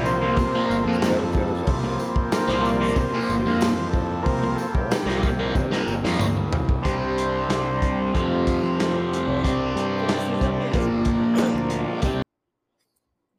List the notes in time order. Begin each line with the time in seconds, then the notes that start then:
Already playing: C2 G2 A#2 C3 F3
0.03 F3 A#3 C4 C5, tambourine
0.21 A#2 F3 A#3
0.36 C3, muted distorted electric guitar stroke, kick, open hi-hat, tambourine
0.44 C2
0.54 A#2 F3 A#3
0.66 A#4
0.70 G1, tambourine
0.84 F2 F3 A#3 A4
0.88 A#2
1.01 G4, snare, open hi-hat, tambourine
1.07 G2
1.16 A4, muted distorted electric guitar stroke
1.35 kick, tambourine
1.64 C2 F3 A#3 C4, kick, open hi-hat
1.69 C3
1.83 muted distorted electric guitar stroke
1.99 tambourine
2.16 kick
2.31 C3 A#4, muted distorted electric guitar stroke, snare, open hi-hat, tambourine
2.47 C2 A#2 F3 A#3 C5, snare
2.61 F3 A#3 C4 D5
2.65 tambourine
2.81 A#2 F3 A#3
2.94 C2 C3 C5, kick, open hi-hat, tambourine
2.98 muted distorted electric guitar stroke
3.14 A#2 F3 A#3
3.30 G1, tambourine
3.46 F2 A#2 F3 A#3
3.56 G2
3.61 snare, open hi-hat, tambourine
3.79 muted distorted electric guitar stroke
3.90 A4, kick
3.94 tambourine
4.16 C3
4.22 C2 F3 A#3 C4 A#4, kick, tambourine
4.26 open hi-hat
4.43 muted distorted electric guitar stroke
4.55 A4, tambourine
4.73 G4, kick
4.80 C3
4.91 muted distorted electric guitar stroke, snare, open hi-hat, tambourine
5.06 C2 A#2 F3 A#3, snare
5.23 kick, tambourine
5.39 C2 A#2 F3 A#3
5.54 C3, muted distorted electric guitar stroke, kick, high tom, tambourine
5.71 A#2 F3 A#3, snare
5.87 G1, tambourine
6.03 F2 G2 A#2 F3 A#3, snare
6.19 D2, mid tom, tambourine
6.36 muted distorted electric guitar stroke
6.53 C2, floor tom, tambourine
6.67 C3, kick
6.82 C2 C3 G3 C4 D4 C5, kick, closed hi-hat
7.18 closed hi-hat
7.49 C2, snare, closed hi-hat
7.82 kick, closed hi-hat
8.14 F2 C3 F3 A3 F4 G4, kick, closed hi-hat
8.47 kick, closed hi-hat
8.63 F3
8.80 snare, closed hi-hat
9.13 closed hi-hat
9.28 C2
9.43 C2 C3 G3 C4 D4 D5, kick, closed hi-hat
9.76 G2, closed hi-hat
10.09 snare, closed hi-hat
10.41 C2, kick, closed hi-hat
10.72 A#1 A#2 F3 A#3 F4, kick, closed hi-hat
10.89 G1
11.05 kick, closed hi-hat
11.38 snare, closed hi-hat
11.55 D2
11.70 closed hi-hat
12.02 C2 C3 G3 C4 D4 G4, kick, closed hi-hat, tambourine